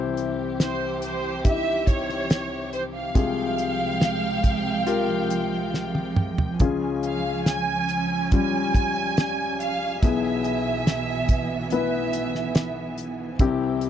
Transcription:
0.00 3.11 C2 medium
0.00 3.11 C3 medium
0.00 3.12 C3 medium
0.00 3.12 E3 medium
0.00 1.36 E4 medium
0.00 1.36 G4 medium
0.00 3.12 G4 medium
0.00 1.37 C5 medium
0.17 closed hi-hat medium
0.60 1.00 C5 medium
0.60 snare medium
0.60 closed hi-hat medium
1.02 1.43 C5 medium
1.02 closed hi-hat medium
1.44 1.51 D#4 soft
1.44 3.06 G4 medium
1.44 3.07 E5 medium
1.44 1.86 E5 medium
1.44 kick medium
1.44 closed hi-hat medium
1.51 3.10 E4 medium
1.87 2.73 C#5 medium
1.87 kick medium
1.87 closed hi-hat medium
2.09 snare soft
2.30 snare loud
2.30 closed hi-hat medium
2.73 2.83 C5 medium
2.73 closed hi-hat medium
2.95 6.14 F5 loud
3.15 6.56 C2 medium
3.15 6.56 C3 medium
3.15 9.98 F3 medium
3.15 6.56 G#3 medium
3.15 4.78 F4 medium
3.15 4.78 G4 medium
3.15 4.78 G#4 medium
3.15 6.56 G5 medium
3.15 kick loud
3.15 closed hi-hat medium
3.58 closed hi-hat medium
4.01 snare medium
4.01 closed hi-hat medium
4.44 kick medium
4.44 closed hi-hat medium
4.86 6.51 F4 medium
4.86 6.51 G4 medium
4.86 6.51 A#4 medium
4.86 closed hi-hat medium
5.30 closed hi-hat medium
5.74 snare soft
5.95 high tom soft
6.16 mid tom medium
6.38 floor tom medium
6.60 9.99 C#2 medium
6.60 9.99 C#3 medium
6.60 8.23 C#4 medium
6.60 9.99 C#4 medium
6.60 8.24 F4 medium
6.60 8.24 G#4 medium
6.60 13.36 G#5 medium
6.60 kick loud
6.60 closed hi-hat medium
7.03 7.45 F5 medium
7.03 closed hi-hat medium
7.46 8.33 G#5 medium
7.46 snare medium
7.46 closed hi-hat medium
7.89 closed hi-hat medium
8.32 9.95 G3 medium
8.32 9.94 C#4 medium
8.32 9.94 F4 medium
8.32 9.57 G#5 loud
8.32 kick medium
8.32 closed hi-hat medium
8.74 kick medium
8.74 closed hi-hat medium
9.17 snare loud
9.17 closed hi-hat medium
9.60 10.00 F5 medium
9.60 closed hi-hat medium
10.03 13.36 B1 medium
10.03 13.37 B2 medium
10.03 13.36 B2 medium
10.03 13.90 E3 medium
10.03 11.63 B3 medium
10.03 13.37 B3 medium
10.03 11.64 E4 medium
10.03 11.64 G#4 medium
10.03 11.71 E5 medium
10.03 kick loud
10.03 closed hi-hat medium
10.44 closed hi-hat medium
10.87 snare medium
10.87 closed hi-hat medium
11.29 kick medium
11.29 closed hi-hat medium
11.70 13.32 B3 medium
11.70 13.32 E4 medium
11.70 13.32 B4 medium
11.70 12.94 E5 medium
11.70 closed hi-hat medium
12.13 closed hi-hat medium
12.35 snare soft
12.55 snare loud
12.55 closed hi-hat medium
12.98 closed hi-hat medium
13.39 13.90 C2 medium
13.39 13.90 C3 medium
13.39 13.90 C4 medium
13.39 13.90 E4 medium
13.39 13.90 G4 medium
13.39 kick loud
13.39 closed hi-hat medium
13.81 closed hi-hat medium

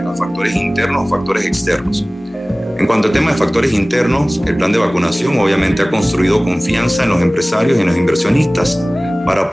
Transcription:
0.00 0.55 F3 medium
0.00 0.54 A#3 medium
0.00 0.55 C4 medium
0.00 0.55 D4 medium
0.00 0.55 F4 medium
0.00 0.55 A4 medium
0.00 0.54 A#4 medium
0.00 0.55 C5 medium
0.00 0.54 F5 loud
0.22 0.51 A5 medium
0.54 1.22 F#1 medium
0.54 1.61 F#3 medium
0.54 1.62 A#3 medium
0.54 1.62 C#4 medium
0.54 1.62 F4 medium
0.54 1.63 G#4 loud
0.54 0.84 F5 medium
1.52 1.77 A#1 medium
1.85 1.99 G#1 medium
2.34 2.47 C5 soft
2.34 2.46 D#5 medium
2.49 2.74 A#1 medium
2.49 2.65 A#4 medium
2.49 2.66 C#5 medium
2.66 2.79 F#4 medium
2.66 2.78 A#4 medium
2.79 2.97 F4 soft
2.79 2.97 G#4 medium
2.98 3.11 D#4 soft
2.98 3.28 F#4 medium
3.10 3.80 D#2 medium
3.10 3.77 F3 medium
3.10 3.78 A#3 medium
3.10 3.78 D4 medium
3.10 3.78 D#4 medium
3.10 3.19 F4 medium
3.19 3.82 G4 medium
3.93 4.32 F3 medium
3.93 4.32 A#3 medium
3.93 4.33 D4 medium
3.93 4.33 D#4 medium
3.93 4.34 G4 medium
4.10 4.35 D#2 medium
4.39 4.57 D2 medium
4.39 4.95 F3 medium
4.39 4.95 A#3 medium
4.39 4.95 D4 medium
4.39 4.96 D#4 medium
4.39 4.96 F4 medium
5.03 5.86 F3 medium
5.03 5.87 A#3 medium
5.03 5.87 D4 medium
5.03 5.87 D#4 medium
5.03 5.13 G#4 medium
5.13 5.91 A4 medium
5.25 5.37 D4 medium
5.25 5.37 A#4 medium
5.39 5.56 A#3 medium
5.39 5.56 G4 medium
5.39 muted upright bass stroke soft
5.58 5.68 D#2 medium
5.58 5.70 A3 medium
5.58 5.70 F4 medium
5.71 5.97 D#3 medium
5.71 5.89 G3 medium
5.71 5.88 D#4 medium
5.92 6.21 F3 medium
5.92 6.20 D4 medium
6.00 6.44 A#1 medium
6.00 7.09 F3 medium
6.00 7.09 A#3 medium
6.00 7.09 C4 medium
6.00 7.10 D4 medium
6.00 7.10 A4 loud
6.68 6.93 A1 medium
6.68 7.21 C5 medium
7.00 7.15 A#1 medium
7.20 7.83 A#4 medium
7.62 8.17 F3 medium
7.62 8.18 A#3 medium
7.62 8.18 C4 medium
7.62 8.18 D4 medium
7.62 8.19 F4 medium
7.85 8.32 A#4 medium
8.26 8.55 B1 medium
8.26 8.54 F3 medium
8.26 8.55 A#3 medium
8.26 8.55 C4 medium
8.26 8.55 D4 medium
8.26 8.56 F4 medium
8.26 8.64 A4 medium
8.58 9.02 A#1 loud
8.58 9.00 F3 medium
8.58 9.00 A#3 medium
8.58 9.01 C4 medium
8.58 9.01 D4 medium
8.58 9.01 A4 medium
8.63 8.96 D5 medium
8.94 9.36 F5 loud
9.10 9.36 F3 medium
9.10 9.36 A#3 medium
9.10 9.36 C4 medium
9.10 9.36 D4 medium
9.10 9.36 A4 medium
9.25 9.36 A1 medium

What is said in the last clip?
a factores internos o factores externos. En cuanto al tema de factores internos, el plan de vacunación obviamente ha construido confianza en los empresarios y en los inversionistas para,